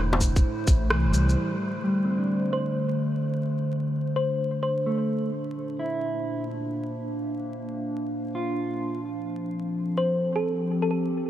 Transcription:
0.00 0.43 E1 medium
0.00 1.37 A2 medium
0.00 0.38 D3 medium
0.00 5.09 A3 medium
0.00 1.38 E4 medium
0.00 9.85 C5 medium
0.13 low bongo medium
0.21 kick medium
0.21 shaker medium
0.36 kick loud
0.36 shaker soft
0.67 0.82 A1 medium
0.67 kick loud
0.67 shaker medium
0.83 0.92 A1 medium
0.90 1.08 C2 medium
0.90 1.55 E3 medium
0.90 cross-stick loud
1.06 1.13 E1 medium
1.12 1.36 C2 loud
1.12 1.71 G3 medium
1.12 shaker medium
1.29 shaker soft
1.37 5.09 D3 medium
1.84 2.48 G3 soft
2.05 2.64 C4 soft
2.18 2.76 D4 soft
2.53 2.78 C5 medium
2.74 9.51 D4 medium
4.16 4.41 C5 medium
4.63 5.09 C5 medium
4.86 5.29 A3 medium
5.10 8.81 A#2 medium
5.67 8.81 A#3 medium
5.79 6.43 E4 medium
8.35 8.99 F4 medium
8.81 11.30 F3 medium
9.03 11.30 C4 medium
9.49 11.30 A4 medium
9.98 10.22 C5 medium
10.16 11.30 G4 medium
10.36 10.67 A4 medium
10.82 10.88 A4 medium
10.91 11.00 A4 medium

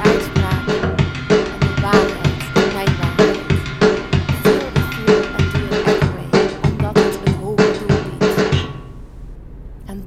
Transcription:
0.05 snare loud
0.05 ride medium
0.20 ride medium
0.36 kick loud
0.36 ride medium
0.51 kick medium
0.51 ride medium
0.67 snare medium
0.83 floor tom medium
0.98 kick loud
0.98 ride medium
1.15 ride medium
1.30 snare loud
1.30 ride medium
1.46 ride medium
1.61 kick loud
1.61 ride medium
1.77 kick medium
1.77 ride medium
1.93 snare loud
1.93 ride medium
2.09 ride medium
2.24 kick loud
2.24 ride medium
2.40 ride medium
2.56 snare loud
2.56 ride medium
2.71 ride medium
2.87 kick loud
2.87 ride medium
3.03 kick medium
3.03 ride medium
3.19 snare loud
3.19 ride medium
3.34 ride medium
3.50 kick loud
3.50 ride medium
3.66 ride medium
3.81 snare loud
3.81 ride medium
3.97 ride medium
4.13 kick loud
4.13 ride medium
4.29 kick medium
4.29 ride medium
4.45 snare loud
4.45 ride medium
4.60 ride medium
4.76 kick loud
4.76 ride medium
4.92 ride medium
5.07 snare loud
5.07 ride medium
5.23 ride medium
5.39 kick loud
5.39 ride medium
5.55 kick medium
5.55 ride medium
5.71 snare medium
5.86 snare medium
6.02 kick loud
6.02 closed hi-hat medium
6.33 snare loud
6.33 closed hi-hat medium
6.48 closed hi-hat medium
6.64 kick loud
6.64 closed hi-hat medium
6.80 kick medium
6.95 snare loud
6.95 closed hi-hat medium
7.11 closed hi-hat medium
7.26 kick loud
7.26 closed hi-hat medium
7.58 snare loud
7.58 closed hi-hat medium
7.74 closed hi-hat medium
7.89 kick loud
7.89 snare medium
8.21 snare medium
8.37 snare medium
8.52 kick loud
8.52 crash medium

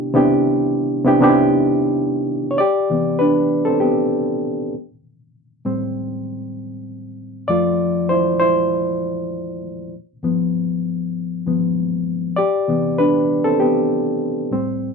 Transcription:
0.00 0.14 C3 medium
0.00 0.15 B3 medium
0.00 0.15 D4 medium
0.00 0.16 E4 medium
0.00 0.16 G4 loud
0.14 0.95 C3 medium
0.14 0.96 B3 medium
0.14 0.96 D4 medium
0.14 0.96 E4 medium
0.14 0.97 G4 medium
1.05 1.19 C3 medium
1.05 1.19 B3 medium
1.05 1.20 D4 medium
1.05 1.20 E4 medium
1.05 1.20 G4 medium
1.21 2.29 C3 medium
1.21 2.30 B3 medium
1.21 2.30 D4 medium
1.21 1.29 D#4 medium
1.21 2.31 G4 medium
1.29 2.34 E4 medium
2.51 2.59 C#5 medium
2.58 3.17 G4 medium
2.58 3.22 D5 loud
2.90 4.70 C3 medium
2.90 4.70 E3 soft
2.90 3.81 B3 medium
3.19 3.64 D4 medium
3.19 3.67 B4 medium
3.65 3.81 C4 medium
3.65 3.82 A4 medium
3.80 4.70 B3 medium
3.80 4.69 G4 medium
5.65 6.06 A2 medium
5.65 6.06 G3 soft
5.65 6.06 C4 medium
7.48 8.37 F2 medium
7.48 8.37 F3 soft
7.48 8.37 A3 medium
7.48 8.07 F4 medium
7.48 8.06 D5 medium
8.09 8.39 E4 medium
8.09 8.38 C5 medium
8.40 9.59 E4 medium
8.40 9.59 C5 medium
10.23 11.45 G2 soft
10.23 11.45 F3 soft
10.23 11.46 B3 medium
11.47 11.74 G2 soft
11.47 11.74 F3 soft
11.47 11.75 B3 soft
12.36 12.95 G4 medium
12.36 13.00 D5 medium
12.68 14.48 C3 soft
12.68 14.48 E3 soft
12.68 13.60 B3 medium
12.98 13.42 D4 medium
12.98 13.46 B4 medium
13.44 13.52 C4 medium
13.44 13.51 A4 medium
13.60 14.49 B3 medium
13.60 14.48 G4 medium
14.51 14.92 A2 soft
14.51 14.93 G3 soft
14.51 14.93 C4 medium

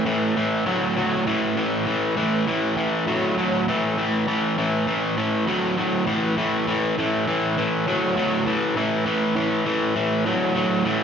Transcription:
0.06 0.33 A2 medium
0.06 0.34 E3 medium
0.36 0.64 A2 medium
0.36 0.64 E3 medium
0.66 0.94 A2 medium
0.66 0.94 F#3 medium
0.96 1.24 A2 medium
0.96 1.24 F#3 medium
1.27 1.54 A2 medium
1.27 1.54 E3 medium
1.57 1.84 A2 medium
1.57 1.85 E3 medium
1.86 2.14 A2 medium
1.86 2.14 E3 medium
2.17 2.44 A2 medium
2.17 2.44 E3 medium
2.47 2.74 A2 medium
2.47 2.75 E3 medium
2.77 3.05 A2 medium
2.77 3.05 E3 medium
3.07 3.35 A2 medium
3.07 3.35 F#3 medium
3.38 3.65 A2 medium
3.38 3.65 F#3 medium
3.68 3.95 A2 medium
3.68 3.95 E3 medium
3.98 4.25 A2 medium
3.98 4.25 E3 medium
4.27 4.55 A2 medium
4.27 4.55 E3 medium
4.58 4.85 A2 medium
4.58 4.85 E3 medium
4.87 5.15 A2 medium
4.87 5.15 E3 medium
5.17 5.45 A2 medium
5.17 5.45 E3 medium
5.48 5.75 A2 medium
5.48 5.75 F#3 medium
5.78 6.05 A2 medium
5.78 6.05 F#3 medium
6.07 6.34 A2 medium
6.07 6.34 E3 medium
6.37 6.64 A2 medium
6.37 6.65 E3 medium
6.67 6.95 A2 medium
6.67 6.95 E3 medium
6.98 7.25 A2 medium
6.98 7.25 E3 medium
7.27 7.55 A2 medium
7.27 7.55 E3 medium
7.57 7.85 A2 medium
7.57 7.85 E3 medium
7.87 8.14 A2 medium
7.87 8.15 F#3 medium
8.17 8.44 A2 medium
8.17 8.44 F#3 medium
8.46 8.74 A2 medium
8.46 8.74 E3 medium
8.76 9.04 A2 medium
8.76 9.04 E3 medium
9.06 9.34 A2 medium
9.06 9.34 E3 medium
9.36 9.64 A2 medium
9.36 9.64 E3 medium
9.66 9.93 A2 medium
9.66 9.94 E3 medium
9.96 10.23 A2 medium
9.96 10.24 E3 medium
10.26 10.53 A2 medium
10.26 10.54 F#3 medium
10.55 10.83 A2 medium
10.55 10.83 F#3 medium
10.85 11.03 A2 medium
10.85 11.03 E3 medium

